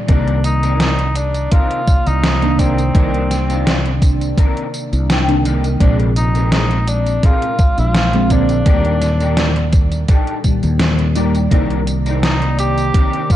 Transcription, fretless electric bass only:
0, 0, Header, 1, 2, 480
1, 0, Start_track
1, 0, Key_signature, -3, "minor"
1, 0, Tempo, 714286
1, 60, Time_signature, 4, 2, 24, 8
1, 8977, End_track
2, 0, Start_track
2, 0, Title_t, "Fretless electric bass"
2, 0, Program_c, 0, 35
2, 60, Note_on_c, 0, 36, 92
2, 986, Note_off_c, 0, 36, 0
2, 1390, Note_on_c, 0, 36, 100
2, 1948, Note_off_c, 0, 36, 0
2, 1980, Note_on_c, 0, 36, 95
2, 2906, Note_off_c, 0, 36, 0
2, 3310, Note_on_c, 0, 36, 95
2, 3868, Note_off_c, 0, 36, 0
2, 3902, Note_on_c, 0, 34, 99
2, 4827, Note_off_c, 0, 34, 0
2, 5227, Note_on_c, 0, 34, 103
2, 5786, Note_off_c, 0, 34, 0
2, 5820, Note_on_c, 0, 39, 97
2, 6746, Note_off_c, 0, 39, 0
2, 7146, Note_on_c, 0, 39, 95
2, 7706, Note_off_c, 0, 39, 0
2, 7738, Note_on_c, 0, 36, 103
2, 8665, Note_off_c, 0, 36, 0
2, 8977, End_track
0, 0, End_of_file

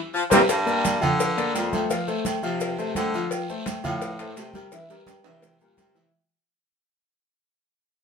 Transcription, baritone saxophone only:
0, 0, Header, 1, 2, 480
1, 0, Start_track
1, 0, Tempo, 352526
1, 670, Time_signature, 4, 2, 24, 8
1, 10938, End_track
2, 0, Start_track
2, 0, Title_t, "Baritone saxophone"
2, 0, Program_c, 0, 67
2, 423, Note_on_c, 0, 48, 104
2, 605, Note_off_c, 0, 48, 0
2, 677, Note_on_c, 0, 43, 104
2, 1343, Note_off_c, 0, 43, 0
2, 1396, Note_on_c, 0, 50, 95
2, 2062, Note_off_c, 0, 50, 0
2, 2116, Note_on_c, 0, 41, 85
2, 2536, Note_off_c, 0, 41, 0
2, 3316, Note_on_c, 0, 48, 91
2, 3759, Note_off_c, 0, 48, 0
2, 3795, Note_on_c, 0, 48, 79
2, 4015, Note_off_c, 0, 48, 0
2, 4042, Note_on_c, 0, 50, 87
2, 4459, Note_off_c, 0, 50, 0
2, 5230, Note_on_c, 0, 45, 96
2, 5899, Note_off_c, 0, 45, 0
2, 5945, Note_on_c, 0, 48, 89
2, 6371, Note_off_c, 0, 48, 0
2, 7147, Note_on_c, 0, 48, 90
2, 7594, Note_off_c, 0, 48, 0
2, 7628, Note_on_c, 0, 46, 74
2, 7851, Note_off_c, 0, 46, 0
2, 7870, Note_on_c, 0, 48, 91
2, 8293, Note_off_c, 0, 48, 0
2, 10938, End_track
0, 0, End_of_file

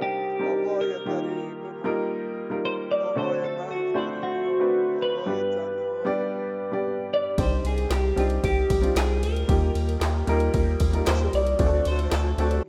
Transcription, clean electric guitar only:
0, 0, Header, 1, 2, 480
1, 0, Start_track
1, 0, Key_signature, -3, "minor"
1, 0, Tempo, 526778
1, 970, Time_signature, 4, 2, 24, 8
1, 11514, End_track
2, 0, Start_track
2, 0, Title_t, "Clean electric guitar"
2, 0, Program_c, 0, 27
2, 21, Note_on_c, 0, 67, 105
2, 739, Note_on_c, 0, 70, 112
2, 756, Note_off_c, 0, 67, 0
2, 2415, Note_off_c, 0, 70, 0
2, 2418, Note_on_c, 0, 72, 107
2, 2482, Note_off_c, 0, 72, 0
2, 2656, Note_on_c, 0, 74, 113
2, 2875, Note_off_c, 0, 74, 0
2, 2898, Note_on_c, 0, 72, 105
2, 3136, Note_on_c, 0, 69, 100
2, 3140, Note_off_c, 0, 72, 0
2, 3356, Note_off_c, 0, 69, 0
2, 3379, Note_on_c, 0, 66, 98
2, 3620, Note_off_c, 0, 66, 0
2, 3622, Note_on_c, 0, 64, 80
2, 3685, Note_off_c, 0, 64, 0
2, 3855, Note_on_c, 0, 66, 87
2, 4535, Note_off_c, 0, 66, 0
2, 4578, Note_on_c, 0, 71, 106
2, 6499, Note_off_c, 0, 71, 0
2, 6503, Note_on_c, 0, 74, 105
2, 6742, Note_off_c, 0, 74, 0
2, 6745, Note_on_c, 0, 72, 102
2, 6960, Note_off_c, 0, 72, 0
2, 6985, Note_on_c, 0, 68, 95
2, 7215, Note_off_c, 0, 68, 0
2, 7219, Note_on_c, 0, 67, 98
2, 7460, Note_off_c, 0, 67, 0
2, 7469, Note_on_c, 0, 65, 84
2, 7530, Note_off_c, 0, 65, 0
2, 7698, Note_on_c, 0, 67, 87
2, 8175, Note_off_c, 0, 67, 0
2, 8179, Note_on_c, 0, 68, 93
2, 8397, Note_off_c, 0, 68, 0
2, 8414, Note_on_c, 0, 70, 103
2, 10054, Note_off_c, 0, 70, 0
2, 10097, Note_on_c, 0, 72, 93
2, 10339, Note_off_c, 0, 72, 0
2, 10344, Note_on_c, 0, 74, 109
2, 10816, Note_off_c, 0, 74, 0
2, 10820, Note_on_c, 0, 72, 103
2, 11059, Note_off_c, 0, 72, 0
2, 11062, Note_on_c, 0, 69, 96
2, 11514, Note_off_c, 0, 69, 0
2, 11514, End_track
0, 0, End_of_file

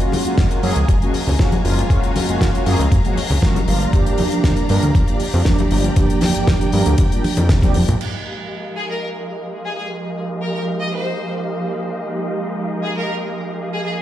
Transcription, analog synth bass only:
0, 0, Header, 1, 2, 480
1, 0, Start_track
1, 0, Tempo, 508475
1, 1795, Time_signature, 4, 2, 24, 8
1, 13230, End_track
2, 0, Start_track
2, 0, Title_t, "Analog synth bass"
2, 0, Program_c, 0, 38
2, 356, Note_on_c, 0, 30, 82
2, 445, Note_off_c, 0, 30, 0
2, 597, Note_on_c, 0, 42, 90
2, 685, Note_off_c, 0, 42, 0
2, 721, Note_on_c, 0, 37, 94
2, 802, Note_off_c, 0, 37, 0
2, 836, Note_on_c, 0, 30, 76
2, 925, Note_off_c, 0, 30, 0
2, 1200, Note_on_c, 0, 37, 95
2, 1282, Note_off_c, 0, 37, 0
2, 1554, Note_on_c, 0, 30, 94
2, 1730, Note_off_c, 0, 30, 0
2, 1793, Note_on_c, 0, 30, 99
2, 1884, Note_off_c, 0, 30, 0
2, 2161, Note_on_c, 0, 30, 43
2, 2252, Note_off_c, 0, 30, 0
2, 2272, Note_on_c, 0, 30, 79
2, 2363, Note_off_c, 0, 30, 0
2, 2512, Note_on_c, 0, 42, 89
2, 2603, Note_off_c, 0, 42, 0
2, 2636, Note_on_c, 0, 37, 93
2, 2720, Note_off_c, 0, 37, 0
2, 2753, Note_on_c, 0, 30, 79
2, 2844, Note_off_c, 0, 30, 0
2, 3116, Note_on_c, 0, 37, 96
2, 3200, Note_off_c, 0, 37, 0
2, 3470, Note_on_c, 0, 31, 95
2, 3648, Note_off_c, 0, 31, 0
2, 3711, Note_on_c, 0, 31, 100
2, 3803, Note_off_c, 0, 31, 0
2, 4191, Note_on_c, 0, 31, 81
2, 4283, Note_off_c, 0, 31, 0
2, 4434, Note_on_c, 0, 43, 92
2, 4524, Note_off_c, 0, 43, 0
2, 4559, Note_on_c, 0, 38, 92
2, 4642, Note_off_c, 0, 38, 0
2, 4672, Note_on_c, 0, 31, 78
2, 4763, Note_off_c, 0, 31, 0
2, 5038, Note_on_c, 0, 41, 96
2, 5121, Note_off_c, 0, 41, 0
2, 5393, Note_on_c, 0, 31, 92
2, 5569, Note_off_c, 0, 31, 0
2, 5632, Note_on_c, 0, 31, 98
2, 5723, Note_off_c, 0, 31, 0
2, 6001, Note_on_c, 0, 31, 42
2, 6092, Note_off_c, 0, 31, 0
2, 6112, Note_on_c, 0, 31, 84
2, 6203, Note_off_c, 0, 31, 0
2, 6354, Note_on_c, 0, 43, 90
2, 6444, Note_off_c, 0, 43, 0
2, 6477, Note_on_c, 0, 38, 90
2, 6561, Note_off_c, 0, 38, 0
2, 6593, Note_on_c, 0, 31, 80
2, 6684, Note_off_c, 0, 31, 0
2, 6960, Note_on_c, 0, 41, 96
2, 7072, Note_on_c, 0, 36, 95
2, 7086, Note_off_c, 0, 41, 0
2, 7313, Note_on_c, 0, 41, 84
2, 7328, Note_off_c, 0, 36, 0
2, 7404, Note_off_c, 0, 41, 0
2, 7439, Note_on_c, 0, 34, 95
2, 7521, Note_off_c, 0, 34, 0
2, 13230, End_track
0, 0, End_of_file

